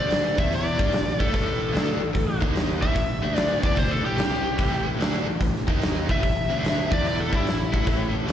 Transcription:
Already playing: picked electric bass D2, overdriven electric guitar D3 A3 D4
0.00 electric slide guitar D5
0.11 snare, open hi-hat
0.37 picked electric bass E2, overdriven electric guitar E3 B3 E4, electric slide guitar E5, kick
0.52 electric slide guitar D5, open hi-hat
0.79 picked electric bass G2, overdriven electric guitar G3 D4 G4, kick
0.92 picked electric bass A1, overdriven electric guitar A2 E3, snare, open hi-hat
1.09 snare
1.19 picked electric bass A2, overdriven electric guitar A3 E4 A4, electric slide guitar A4, kick
1.31 picked electric bass A1, overdriven electric guitar A2 E3 A3, kick
1.35 open hi-hat
1.72 picked electric bass D2, overdriven electric guitar D3 A3 D4, open hi-hat
1.77 snare
2.00 picked electric bass A1, overdriven electric guitar A2 E3
2.14 picked electric bass A1, overdriven electric guitar A2 E3, kick, open hi-hat
2.40 picked electric bass D#2, overdriven electric guitar D#3 A#3 D#4, kick
2.56 snare, open hi-hat
2.81 picked electric bass A1, overdriven electric guitar A2 E3 A3, electric slide guitar E5, kick
2.95 picked electric bass A1, overdriven electric guitar A2 E3, kick, open hi-hat
3.22 picked electric bass D2, overdriven electric guitar D3 A3 D4
3.36 electric slide guitar D5, snare, open hi-hat
3.63 picked electric bass E2, overdriven electric guitar E3 B3 E4, electric slide guitar D5, kick
3.76 picked electric bass D2, overdriven electric guitar D3 A3 D4, electric slide guitar C5, kick, open hi-hat
3.92 electric slide guitar A4
4.03 picked electric bass A1, overdriven electric guitar A2 E3 A3, electric slide guitar G4
4.17 picked electric bass C2, overdriven electric guitar C3 G3 C4, snare, open hi-hat
4.34 snare
4.58 picked electric bass A1, overdriven electric guitar A2 E3 A3, kick, open hi-hat
4.99 picked electric bass D2, overdriven electric guitar D3 A3 D4, snare, open hi-hat
5.25 picked electric bass A1, overdriven electric guitar A2 E3
5.40 picked electric bass A1, overdriven electric guitar A2 E3, kick, open hi-hat
5.56 snare
5.67 picked electric bass D#2, overdriven electric guitar D#3 A#3 D#4, kick
5.82 snare, open hi-hat
6.08 picked electric bass A1, overdriven electric guitar A2 E3 A3, electric slide guitar E5, kick
6.23 picked electric bass A1, overdriven electric guitar A2 E3, kick, open hi-hat
6.49 picked electric bass D2, overdriven electric guitar D3 A3 D4
6.65 snare, open hi-hat
6.91 picked electric bass E2, overdriven electric guitar E3 B3 E4, electric slide guitar D5, kick
7.06 electric slide guitar D5, open hi-hat
7.20 electric slide guitar A4
7.32 picked electric bass G2, overdriven electric guitar G3 D4 G4, electric slide guitar E4, kick
7.45 picked electric bass A1, overdriven electric guitar A2 E3, snare, open hi-hat
7.73 picked electric bass A2, overdriven electric guitar A3 E4 A4, kick
7.85 picked electric bass A1, overdriven electric guitar A2 E3 A3, kick, open hi-hat
8.27 picked electric bass D2, overdriven electric guitar D3 A3 D4, open hi-hat

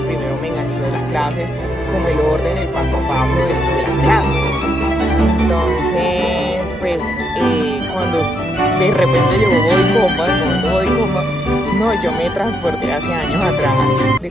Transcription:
Already playing: double bass section C2, viola section A3 D4, violin section F4 A4 D5
0.07 cello section F4
0.35 violin section C5
0.45 double bass section B1, viola section F3, violin section G#4 D5
0.54 violin section E5
0.75 violin section F5
0.83 cello section G4, violin section B5
0.93 violin section G#5
1.12 violin section G5
1.20 cello section G#4, violin section F5
1.32 violin section E5
1.51 violin section D5
1.58 double bass section C2, viola section E3 E4, violin section G4 C5, cello section A4
2.35 cello section G4, violin section D5
2.56 violin section F5
2.72 double bass section C2, viola section E3 E4, cello section E4, violin section A4 C5 E5
2.83 violin section G5
2.92 viola section E3 E4, violin section A4 C5
3.01 violin section A5
3.09 double bass section C2, viola section E3 E4, cello section A4, violin section A4 C5 D6
3.20 violin section C6
3.29 viola section E3 E4, violin section A4 C5
3.38 violin section B5
3.47 double bass section C2, viola section E3 E4, cello section F#4, violin section A4 C5 A5
3.66 viola section E3 E4, violin section A4 C5
3.84 double bass section C#2, viola section G3 E4, cello section E4, violin section G4 A#4 G5
3.95 violin section A5
4.04 viola section G3 E4, violin section G4 A#4
4.13 violin section A#5
4.22 double bass section C#2, viola section G3 E4, cello section C#4, violin section G4 A#4 E6
4.32 violin section D6
4.42 viola section G3 E4, violin section G4 A#4
4.51 violin section C#6
4.60 double bass section C#2, viola section G3 E4, cello section E4, violin section G4 A#4 E6
4.80 viola section G3 E4, violin section G4 A#4
4.89 violin section E5
4.99 double bass section D2, viola section A3 D4, violin section F#4 A4 F#5
5.09 violin section G5
5.18 viola section A3 D4, violin section F#4 A4
5.28 violin section A5
5.38 double bass section D2, viola section A3 D4, cello section F#4, violin section F#4 A4 D6
5.48 violin section C6
5.57 viola section A3 D4, violin section F#4 A4
5.67 violin section B5
5.77 double bass section D2, viola section A3 D4, violin section F#4 A4 A5
5.97 viola section A3 D4, violin section F#4 A4
6.17 double bass section D2, viola section G3 D4, violin section G4 B4 E5, cello section B4
6.38 viola section G3 D4, violin section G4 B4
6.58 double bass section D2, viola section G3 D4, violin section G4 B4 D5
6.79 viola section G3 D4, violin section G4 B4
6.98 double bass section D2, viola section A3 D4, cello section B3, violin section F#4 A4 B5 B6
7.19 cello section A3, viola section A3 D4, violin section F#4 A4 A5 A6
7.39 double bass section G2, cello section G3, viola section B3 G4, violin section G5 G6
7.49 cello section F#3, violin section F#5 F#6
7.59 cello section G3, violin section G5 G6
7.78 double bass section G2, cello section G3, viola section G3 D4, violin section G5 G6
7.88 cello section F#3, violin section F#5 F#6
7.97 double bass section G2, cello section G3, viola section B3 G4, violin section G5 G6
8.16 double bass section G2, cello section D3, viola section D3 B3, violin section D5 D6
8.35 double bass section G2, cello section E3, viola section G3 D4, violin section E5 E6
8.55 double bass section A1, cello section F#3, viola section D4 F#4, violin section F#5 F#6
8.65 cello section E3, violin section E5 E6
8.74 cello section D3, violin section D5 D6
8.93 double bass section A1, cello section C3, viola section C4 D4, violin section C5 C6
9.12 double bass section A1, viola section D4 F#4
9.31 double bass section A1, viola section A3 C4, cello section C4, violin section C6 C7
9.50 double bass section A1, cello section B3, viola section C4 D4, violin section B5 B6
9.68 double bass section B1, cello section G3, viola section D4 G4, violin section G5 G6
9.78 cello section F#3, violin section F#5 F#6
9.87 cello section G3, violin section G5 G6
10.06 double bass section B1, cello section G3, viola section B3 D4, violin section G5 G6
10.15 cello section F#3, violin section F#5 F#6
10.25 double bass section B1, cello section G3, viola section D4 G4, violin section G5 G6
10.44 double bass section C2, viola section E3 C4, cello section F#3, violin section F#5 F#6
10.64 double bass section C2, cello section E3, viola section A3 E4, violin section E5 E6
10.84 double bass section D2, cello section D3, viola section B3 G4, violin section D5 D6
11.25 double bass section D2, viola section G3 D4
11.44 double bass section D2, viola section B3 G4
11.65 double bass section D2, viola section D3 A3, cello section B3, violin section B5 B6
11.85 double bass section D2, viola section F#3 D4, cello section A3, violin section A5 A6
12.05 double bass section G1, cello section G3, viola section B3 G4, violin section G5 G6
12.14 cello section F#3, violin section F#5 F#6
12.24 double bass section G1, cello section G3, viola section B3 G4, violin section G5 G6
12.42 double bass section G1, cello section G3, viola section B3 G4, violin section G5 G6
12.53 cello section F#3, violin section F#5 F#6
12.62 double bass section G1, cello section G3, viola section B3 G4, violin section G5 G6
12.82 double bass section G1, cello section D3, viola section B3 G4, violin section D5 D6
13.01 double bass section G1, cello section E3, viola section B3 G4, violin section E5 E6
13.21 double bass section A1, cello section F#3, viola section D4 F#4, violin section F#5 F#6
13.30 cello section E3, violin section E5 E6
13.40 double bass section A1, cello section D3, viola section D4 F#4, violin section D5 D6
13.60 double bass section A1, cello section C3, viola section D4 F#4, violin section C5 C6
13.79 double bass section A1, viola section D4 F#4
13.98 double bass section A1, cello section C4, viola section D4 F#4, violin section C6 C7

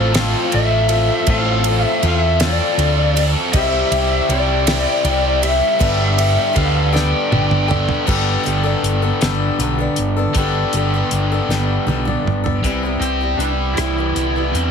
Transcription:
Already playing: fingered electric bass A1, overdriven electric guitar A2, steel-string acoustic guitar F3 C4 F4 A4
0.14 steel-string acoustic guitar A2 F3 C4 F4 A4, snare, ride
0.51 fingered electric bass A1, overdriven electric guitar F3 C4 F4 A4, lead electric guitar E5, ride
0.88 steel-string acoustic guitar C4 F4 A4, ride
1.27 fingered electric bass A1, steel-string acoustic guitar A2 F3 C4 F4 A4, lead electric guitar F5, kick, ride
1.64 overdriven electric guitar C4 F4 A4, ride
1.83 lead electric guitar E5
2.03 fingered electric bass E2, overdriven electric guitar F3, steel-string acoustic guitar C4 F4 A4, lead electric guitar E5, ride
2.40 steel-string acoustic guitar A2 C4 F4 A4, lead electric guitar D5, snare, ride
2.77 fingered electric bass D2, overdriven electric guitar F3 C4 F4 A4, ride
3.16 steel-string acoustic guitar C4 F4 A4, ride
3.53 fingered electric bass C2, steel-string acoustic guitar C3 G3 C4 E4 G4, lead electric guitar E5, kick, ride
3.91 fingered electric bass C2, overdriven electric guitar C4 E4 G4, ride
4.28 fingered electric bass C2, steel-string acoustic guitar G3 C4 E4 G4, lead electric guitar D5, ride
4.67 steel-string acoustic guitar C3 G3 C4 E4 G4, snare, ride
5.04 fingered electric bass C2, overdriven electric guitar G3 C4 E4 G4, ride
5.42 steel-string acoustic guitar C4 E4 G4, lead electric guitar E5, ride
5.79 fingered electric bass G1, overdriven electric guitar G2 D3 G4, steel-string acoustic guitar G3 B3 D4 A4, kick, ride
6.17 overdriven electric guitar G3 B3 D4 G4, ride
6.53 fingered electric bass D2, steel-string acoustic guitar G3 B3 D4 A4, lead electric guitar F5, kick, ride
6.58 overdriven electric guitar G4
6.92 steel-string acoustic guitar G3 B3 D4 A4, overdriven electric guitar G4, lead electric guitar G5, snare
7.31 fingered electric bass G1, overdriven electric guitar G3 B3 D4 G4, mid tom
7.51 mid tom
7.68 overdriven electric guitar G3 G4, steel-string acoustic guitar B3 D4 A4, floor tom
7.89 floor tom
8.05 fingered electric bass G1, overdriven electric guitar G2 D3 G4, steel-string acoustic guitar G3 B3 D4 A4, kick, crash
8.44 fingered electric bass G1, steel-string acoustic guitar G3 B3 D4 A4, closed hi-hat
8.63 steel-string acoustic guitar B3 D4 A4
8.83 fingered electric bass G1, closed hi-hat
9.02 steel-string acoustic guitar B3 D4 A4
9.21 fingered electric bass G1, steel-string acoustic guitar G3 B3 D4 A4, snare, closed hi-hat
9.58 fingered electric bass B1, steel-string acoustic guitar G3 B3 D4 A4, closed hi-hat
9.79 steel-string acoustic guitar B3 D4 A4
9.96 fingered electric bass G1, closed hi-hat
10.17 steel-string acoustic guitar B3 D4 A4
10.33 fingered electric bass G1, overdriven electric guitar G2 D3 G4, steel-string acoustic guitar G3 B3 D4, kick, closed hi-hat
10.38 steel-string acoustic guitar A4
10.73 fingered electric bass G1, steel-string acoustic guitar G3 B3 D4 A4, closed hi-hat
10.94 steel-string acoustic guitar B3 D4 A4
11.11 fingered electric bass G1, closed hi-hat
11.32 steel-string acoustic guitar B3 D4 A4
11.48 fingered electric bass G1, steel-string acoustic guitar G3 B3 D4, snare
11.53 steel-string acoustic guitar A4
11.86 fingered electric bass B1, steel-string acoustic guitar G3 B3 D4 A4, high tom
12.05 steel-string acoustic guitar B3 D4 A4, mid tom
12.24 fingered electric bass G1, mid tom
12.44 steel-string acoustic guitar B3 D4 A4, floor tom
12.64 fingered electric bass C2, steel-string acoustic guitar C3 E3 G3 B3 E4, kick, closed hi-hat
12.83 steel-string acoustic guitar G3 B3 E4
13.00 fingered electric bass C2, lead electric guitar C4, overdriven electric guitar G4, closed hi-hat
13.21 steel-string acoustic guitar G3 B3 E4
13.37 fingered electric bass C2, steel-string acoustic guitar E3 G3 B3, lead electric guitar D4, closed hi-hat
13.42 steel-string acoustic guitar E4
13.75 fingered electric bass C2, lead electric guitar E4, cross-stick, closed hi-hat
13.79 steel-string acoustic guitar C3 E3 G3 B3 E4
13.98 steel-string acoustic guitar G3 B3 E4
14.15 fingered electric bass C2, overdriven electric guitar B3, closed hi-hat
14.36 steel-string acoustic guitar G3 B3 E4
14.50 overdriven electric guitar G3, lead electric guitar C4
14.54 fingered electric bass E2, steel-string acoustic guitar E3 E4, closed hi-hat

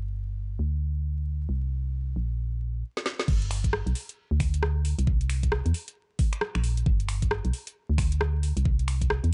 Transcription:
Already playing: fm bass G1
0.59 fm bass D2
1.49 fm bass C2
2.16 fm bass A#1
2.97 snare
3.06 snare
3.19 snare
3.28 fm bass G1, kick, crash
3.42 closed hi-hat
3.51 finger snap, open hi-hat
3.64 kick, closed hi-hat
3.73 cross-stick
3.86 fm bass B1, closed hi-hat
3.95 open hi-hat
4.09 closed hi-hat
4.31 fm bass D2
4.40 finger snap, kick, open hi-hat
4.54 closed hi-hat
4.63 cross-stick
4.85 open hi-hat
4.99 fm bass C2, closed hi-hat
5.07 kick
5.21 closed hi-hat
5.29 finger snap, open hi-hat
5.43 kick, closed hi-hat
5.52 cross-stick
5.66 fm bass E2, closed hi-hat
5.74 open hi-hat
5.88 closed hi-hat
6.19 kick, open hi-hat
6.33 finger snap, closed hi-hat
6.41 cross-stick
6.55 fm bass A#1, finger snap
6.64 open hi-hat
6.77 closed hi-hat
6.86 fm bass G1, kick
7.00 closed hi-hat
7.09 finger snap, open hi-hat
7.22 kick, closed hi-hat
7.31 cross-stick
7.45 fm bass B1, closed hi-hat
7.53 open hi-hat
7.67 closed hi-hat
7.89 fm bass D2
7.98 finger snap, kick, open hi-hat
8.12 closed hi-hat
8.21 cross-stick
8.43 open hi-hat
8.57 fm bass C2, closed hi-hat
8.65 kick
8.79 closed hi-hat
8.88 finger snap, open hi-hat
9.01 kick, closed hi-hat
9.10 cross-stick
9.24 fm bass E2, closed hi-hat

